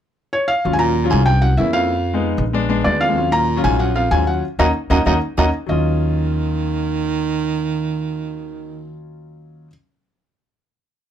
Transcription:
0.33 felt piano C#5
0.48 felt piano F5
0.65 upright bass D#2, grand piano F#3 C#4 F4
0.73 baritone saxophone G#2, felt piano G#5
0.79 baritone saxophone A#2, felt piano A#5
1.04 grand piano F#3 C#4 F4
1.10 upright bass C2, baritone saxophone G#2, felt piano G#5
1.25 baritone saxophone G2, felt piano G5
1.41 baritone saxophone F#2, felt piano F#5
1.57 baritone saxophone E2, upright bass F2, grand piano A#3 C#4 E4, felt piano E5
1.73 baritone saxophone F2, felt piano F5
2.14 grand piano G#3 B3 D#4
2.38 upright bass A#1
2.53 grand piano G#3 B3 D4
2.69 grand piano G#3 B3 D4
2.84 baritone saxophone D2, upright bass D#2, grand piano G#3 B3 D4, felt piano D5
3.00 baritone saxophone F2, felt piano F5
3.08 grand piano G#3 B3 D4
3.17 grand piano F#3 C#4 F4
3.31 baritone saxophone A#2, felt piano A#5
3.56 grand piano F#3 C#4 F4
3.63 upright bass A#1, baritone saxophone G#2, felt piano G#5
3.79 baritone saxophone F#2, felt piano F#5
3.95 baritone saxophone F2, felt piano F5
4.11 upright bass D#2, baritone saxophone G#2, grand piano F#3 C#4 F4, felt piano G#5
4.27 baritone saxophone F#2, felt piano F#5
4.59 upright bass D#2, baritone saxophone F#2, grand piano A#3 C#4 D#4, felt piano D#5 F#5 A#5
4.90 upright bass D#2, baritone saxophone F#2, grand piano A#3 C#4 D#4, felt piano D#5 F#5 A#5
5.06 upright bass D#2, baritone saxophone F#2, grand piano A#3 C#4 D#4, felt piano D#5 F#5 A#5
5.38 upright bass D#2, baritone saxophone F#2, grand piano A#3 C#4 D#4, felt piano D#5 F#5 A#5
5.66 upright bass D#2, baritone saxophone D#3, grand piano F#3 C#4, felt piano D#5
5.71 grand piano F4

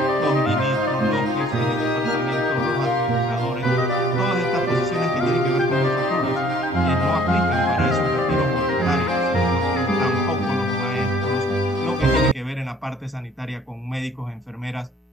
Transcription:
Already playing: harpsichord C3, cello section C3, viola section D#4, violin section G4 C6
0.09 oboe D5
0.20 harpsichord C4 D#4 G4, viola section D#4, violin section G4 C6
0.35 oboe D#5
0.46 cello section G#2, harpsichord G#2, viola section D#4, violin section F4 C6, oboe F5
0.59 oboe C5
0.72 harpsichord C4 D#4 F4, viola section D#4, violin section F4 C6
0.87 oboe D5
0.98 cello section G#2, harpsichord G#2, viola section D#4, violin section F4 C6, oboe C5
1.13 oboe A#4
1.25 harpsichord C4 D#4 F4, viola section D#4, violin section F4 C6
1.40 oboe G#4
1.51 cello section A#2, harpsichord A#2, viola section D#4, oboe G4, violin section A#4 D#6
1.78 harpsichord A#3 D#4 G4, viola section D#4, violin section A#4 D#6
2.04 harpsichord A#2, cello section A#2, viola section D#4, violin section A#4 F6
2.31 harpsichord A#3 D#4 G4, viola section D#4, violin section A#4 D#6
2.57 cello section A#2, harpsichord A#2, viola section F4, violin section A#4 D6
2.84 harpsichord A#3 D4 F4, viola section F4, violin section A#4 C6
3.10 harpsichord A#2, cello section A#2, viola section F4, violin section A#4 A#5
3.37 harpsichord A#3 D4 F4, viola section F4, violin section A#4 C6
3.62 cello section B2, harpsichord B2, viola section F4, violin section G4 D6, oboe B4
3.78 oboe D#5
3.89 harpsichord D4 F4, viola section F4, violin section G4 D6, oboe D5
4.15 harpsichord B2, cello section B2, viola section F4, violin section G4 D6, oboe B4
4.41 harpsichord D4 F4, viola section F4, violin section G4 D6
4.56 oboe C5
4.67 cello section B2, harpsichord B2, viola section F4, violin section G4 D6, oboe D5
4.93 harpsichord D4 F4, viola section F4, violin section G4 D6, oboe D#5
5.19 cello section B2, harpsichord B2, viola section F4, violin section G4 D6, oboe F5
5.45 harpsichord D4 F4, viola section F4, violin section G4 D6
5.59 oboe G5
5.71 harpsichord C3, cello section C3, viola section D#4, violin section G4 C6, oboe C5
5.84 oboe D5
5.97 harpsichord C4 G4, viola section D#4, violin section G4 C6
6.10 oboe D#5
6.23 harpsichord C3, cello section C3, viola section D#4, violin section G4 C6
6.36 oboe F5
6.49 harpsichord C4 G4, viola section D#4, violin section G4 C6
6.63 oboe G5
6.74 harpsichord F2, cello section F2, viola section C4, violin section G#4 C6, oboe F5
6.89 oboe D#5
7.00 harpsichord G#3 C4 F4, viola section C4, violin section G#4 C6
7.26 harpsichord F2, cello section F2, viola section C4, violin section G#4 C6, oboe F5
7.52 harpsichord G#3 C4 F4, viola section C4, violin section G#4 C6, oboe G5
7.66 oboe G#5
7.77 harpsichord D#2, cello section D#2, viola section C4, violin section G4 C6, oboe F5
7.91 oboe D#5
8.04 viola section C4, harpsichord C4 G4, violin section G4 C6
8.18 oboe D5
8.29 cello section D#2, harpsichord D#2, viola section C4, violin section G4 C6, oboe C5
8.55 viola section C4, harpsichord C4 G4, violin section G4 C6
8.69 oboe A#4
8.81 harpsichord F2, cello section F2, viola section C4, violin section G#4 D6, oboe G#4
9.07 harpsichord C4 D4 F4, viola section C4, violin section G#4 D6, oboe C5
9.33 harpsichord F2, cello section F2, viola section C4, violin section G#4 D6, oboe A#4
9.60 harpsichord C4 D4 F4, viola section C4, violin section G#4 D6
9.76 oboe G#4
9.87 harpsichord G2, cello section G2, viola section B3, violin section G4 D6, oboe G#4
10.14 harpsichord B3 D4, viola section B3, violin section G4 D6
10.41 harpsichord G2, cello section G2, viola section B3, violin section G4 D6, oboe G4
10.68 harpsichord B3 D4, viola section B3, violin section G4 D6
10.94 cello section G2, harpsichord G2, viola section B3, violin section G4 D6
11.22 harpsichord B3 D4, viola section B3, violin section G4 D6
11.48 harpsichord G2, cello section G2, viola section B3, violin section G4 D6
11.75 harpsichord B3 D4, viola section B3, violin section G4 D6
11.99 double bass section C2, cello section C3, harpsichord C3 C4 D#4, viola section C4, violin section G4 C6, oboe C5
12.15 viola section D#4, oboe A#4, violin section C5 A#5
12.27 double bass section C2, cello section C3, harpsichord C3, violin section G4

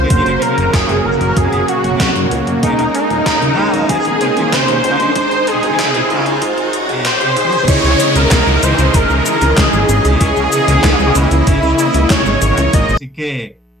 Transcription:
Already playing: supersaw synth C#3, riser
0.10 analog synth bass F#1, analog polysynth F#3 A#3 C#4 F#4 A#4, supersaw synth F#3 A#3 F#4, string machine C5, analog synth lead C5, kick, closed hi-hat
0.26 analog synth bass F#1, closed hi-hat
0.42 analog synth lead A#4, string machine A#4, closed hi-hat
0.58 analog synth bass F#1, closed hi-hat
0.73 analog synth bass F#1, analog synth lead G#4, string machine G#4, kick, snare, closed hi-hat
0.89 analog synth bass F#1, closed hi-hat
1.05 analog synth bass F#1, string machine A#4, analog synth lead A#4
1.21 analog synth bass F#1, closed hi-hat
1.37 analog synth bass F#2, string machine G#4, analog synth lead G#4, kick, closed hi-hat
1.52 analog synth bass F#1, closed hi-hat
1.68 analog polysynth F#3 A#3 C#4 F#4 C#5, string machine F#4, analog synth lead F#4, closed hi-hat
1.84 analog synth bass F#1, closed hi-hat
2.00 analog synth bass F#2, kick, snare, closed hi-hat
2.16 analog synth bass F#2, closed hi-hat
2.31 analog synth bass C#2, closed hi-hat
2.47 analog synth bass F#1, closed hi-hat
2.63 analog synth bass D#1, analog polysynth A#3 C#4 D#4 G#4 A#4, string machine D#4, analog synth lead D#4, kick, closed hi-hat
2.79 analog synth bass D#1, closed hi-hat
2.95 string machine D#4, analog synth lead D#4, closed hi-hat
3.10 analog synth bass D#1, closed hi-hat
3.26 analog synth bass D#1, kick, snare, closed hi-hat
3.42 analog synth bass D#1, closed hi-hat
3.58 analog synth bass D#1
3.73 analog synth bass D#1, closed hi-hat
3.89 analog synth bass D#2, analog synth lead G#4, string machine G#4, kick, closed hi-hat
4.05 analog synth bass D#1, closed hi-hat
4.21 analog polysynth A#3 C#4 D#4 G#4 C5, closed hi-hat
4.37 analog synth bass D#1, closed hi-hat
4.52 analog synth bass D#2, string machine C5, analog synth lead C5, kick, snare, closed hi-hat
4.68 analog synth bass D#2, closed hi-hat
4.84 analog synth bass C#2, closed hi-hat
5.00 analog synth bass D#1, closed hi-hat
5.15 analog synth bass G#1, supersaw synth C3 D#3, analog polysynth G#3 C4 D#4 G#4 C5, string machine C5, analog synth lead C5, kick, closed hi-hat
5.31 analog synth bass G#1, closed hi-hat
5.47 string machine G#4, analog synth lead G#4, closed hi-hat
5.63 analog synth bass G#1, closed hi-hat
5.79 analog synth bass G#1, kick, snare, closed hi-hat
5.94 analog synth bass G#1, closed hi-hat
6.10 analog synth bass G#1, closed hi-hat
6.26 analog synth bass G#1, closed hi-hat
6.42 analog synth bass G#2, kick, closed hi-hat, swell
6.58 analog synth bass G#1, closed hi-hat
6.73 closed hi-hat
6.89 analog synth bass G#1, closed hi-hat
7.05 analog synth bass G#1, analog synth lead C5, kick, snare, closed hi-hat
7.21 analog synth bass G#2, closed hi-hat
7.37 analog synth bass G#2, analog polysynth G#3 C4 D#4 G#4 C5, closed hi-hat
7.52 analog synth bass G#1, closed hi-hat
7.68 analog synth bass C#2, supersaw synth C#3 E3 G#3, analog polysynth C#4 D#4 E4 G#4 D#5, string machine C#5, analog synth lead C#5, kick, closed hi-hat, crash, downlifter, cabasa
7.84 analog synth bass C#2, cabasa
8.00 closed hi-hat, cabasa
8.15 analog synth bass C#2, string machine A#4, analog synth lead A#4, closed hi-hat, cabasa
8.31 analog synth bass C#2, kick, snare, clap, closed hi-hat, cabasa
8.47 analog synth bass C#2, cabasa
8.63 analog synth bass C#2, string machine C5, analog synth lead C5, closed hi-hat, cabasa
8.79 analog synth bass C#2, closed hi-hat, cabasa
8.94 analog synth bass G#1, string machine A#4, analog synth lead A#4, kick, closed hi-hat, cabasa
9.10 analog synth bass C#2, cabasa
9.26 analog polysynth C#4 D#4 E4 G#4 D#5, closed hi-hat, cabasa
9.42 analog synth bass C#2, closed hi-hat, cabasa
9.57 analog synth bass C#2, string machine G#4, analog synth lead G#4, kick, snare, clap, closed hi-hat, cabasa
9.73 analog synth bass G#1, cabasa
9.89 analog synth bass G#1, closed hi-hat, cabasa
10.05 analog synth bass C#2, closed hi-hat, cabasa
10.21 analog synth bass C#2, supersaw synth A#3, analog polysynth C#4 E4 G#4 C#5 D#5, string machine G#4, analog synth lead G#4, kick, closed hi-hat, cabasa
10.37 analog synth bass C#2, cabasa
10.52 string machine G#4, analog synth lead G#4, closed hi-hat, cabasa
10.68 analog synth bass C#2, closed hi-hat, cabasa
10.84 analog synth bass C#2, kick, snare, clap, closed hi-hat, cabasa
11.00 analog synth bass C#2, cabasa
11.15 analog synth bass C#2, string machine E4, analog synth lead E4, closed hi-hat, cabasa
11.31 analog synth bass C#2, closed hi-hat, cabasa
11.47 analog synth bass G#1, analog synth lead E4, string machine E4, kick, closed hi-hat, cabasa
11.63 analog synth bass C#2, cabasa
11.79 analog polysynth C#4 E4 G#4 D#5, closed hi-hat, cabasa
11.94 analog synth bass C#2, closed hi-hat, cabasa
12.10 analog synth bass C#2, string machine C#5, analog synth lead C#5, kick, snare, clap, closed hi-hat, cabasa
12.26 analog synth bass G#1, cabasa
12.42 analog synth bass G#1, closed hi-hat, cabasa
12.58 analog synth bass C#2, closed hi-hat, cabasa
12.73 analog synth bass G#1, analog polysynth G#3 A#3 D#4 G#4 A#4, supersaw synth G#3, string machine D#5, analog synth lead D#5, kick, closed hi-hat, cabasa
12.89 analog synth bass G#1, cabasa

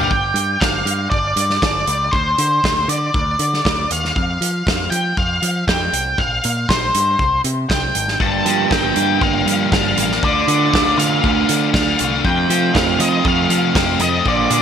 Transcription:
Already playing: overdriven electric guitar A#3 D4 G4
0.03 lead electric guitar F5
0.11 picked electric bass G1, lead electric guitar G5, kick
0.34 picked electric bass G2, closed hi-hat
0.60 picked electric bass G1, lead electric guitar F5, kick, snare
0.85 picked electric bass G2, closed hi-hat
1.10 picked electric bass G1, lead electric guitar D5, kick
1.36 picked electric bass G2, closed hi-hat
1.50 snare
1.62 picked electric bass G1, lead electric guitar D5, kick, snare
1.87 picked electric bass C#2, closed hi-hat
2.11 picked electric bass D2, lead electric guitar C5, kick
2.38 picked electric bass D3, closed hi-hat
2.64 picked electric bass D2, kick, snare
2.88 picked electric bass D3, lead electric guitar D5, closed hi-hat
3.14 picked electric bass D2, kick
3.39 picked electric bass D3, closed hi-hat
3.54 snare
3.65 picked electric bass D2, kick, snare
3.91 picked electric bass D#2, lead electric guitar F5, closed hi-hat
4.05 snare
4.16 picked electric bass F2, kick
4.41 picked electric bass F3, closed hi-hat
4.67 picked electric bass F2, kick, snare
4.90 picked electric bass F3, lead electric guitar G5, closed hi-hat
5.17 picked electric bass F2, lead electric guitar F5, kick
5.42 picked electric bass F3, closed hi-hat
5.67 picked electric bass F2, lead electric guitar G5, kick, snare
5.93 picked electric bass C2, closed hi-hat
6.18 picked electric bass A#1, lead electric guitar F5, kick
6.44 picked electric bass A#2, closed hi-hat
6.69 picked electric bass A#1, lead electric guitar C5, kick, snare
6.95 picked electric bass G2, closed hi-hat
7.19 picked electric bass C2, kick
7.44 picked electric bass C3, closed hi-hat
7.69 picked electric bass C2, lead electric guitar G5, kick, snare
7.95 picked electric bass G#1, closed hi-hat
8.08 snare
8.20 picked electric bass G1, overdriven electric guitar G2 D3 G3 A#3 D4 G4, lead electric guitar A5, kick
8.45 picked electric bass G2, overdriven electric guitar F3, closed hi-hat
8.71 picked electric bass G1, overdriven electric guitar A#3, lead electric guitar G5, kick, snare
8.96 picked electric bass G2, overdriven electric guitar G4, closed hi-hat
9.21 picked electric bass G1, overdriven electric guitar A#3, lead electric guitar F5, kick
9.46 picked electric bass G2, overdriven electric guitar F3, closed hi-hat
9.72 picked electric bass G1, overdriven electric guitar D4, lead electric guitar F5, kick, snare
9.97 picked electric bass A1, overdriven electric guitar A#3, closed hi-hat
10.12 snare
10.22 picked electric bass D2, overdriven electric guitar D3 A3 D4 F4, lead electric guitar D5, kick
10.48 picked electric bass D3, overdriven electric guitar D3, closed hi-hat
10.74 picked electric bass D2, overdriven electric guitar A3, kick, snare
10.98 picked electric bass D3, overdriven electric guitar F4, lead electric guitar F5, closed hi-hat
11.24 picked electric bass D2, overdriven electric guitar A3, kick
11.49 overdriven electric guitar D3, picked electric bass D3, closed hi-hat
11.74 picked electric bass D2, overdriven electric guitar D4, lead electric guitar F5, kick, snare
11.99 picked electric bass C2, overdriven electric guitar A3, closed hi-hat
12.24 overdriven electric guitar F2 C3 F3 A3 C4 F4, picked electric bass F2, lead electric guitar G5, kick
12.49 overdriven electric guitar F3, picked electric bass F3, closed hi-hat
12.74 picked electric bass F2, overdriven electric guitar A3, lead electric guitar F5, kick, snare
12.99 picked electric bass F3, overdriven electric guitar F4, lead electric guitar D#5, closed hi-hat
13.25 picked electric bass F2, overdriven electric guitar A3, lead electric guitar F5, kick
13.49 picked electric bass F3, overdriven electric guitar F3, closed hi-hat
13.75 picked electric bass F2, overdriven electric guitar C4, kick, snare
14.00 picked electric bass F2, overdriven electric guitar A3, lead electric guitar D#5, closed hi-hat
14.23 picked electric bass A#1, overdriven electric guitar A#2 D3 A#3 D4 F4, kick
14.28 lead electric guitar D5
14.51 picked electric bass A#2, overdriven electric guitar D3, closed hi-hat

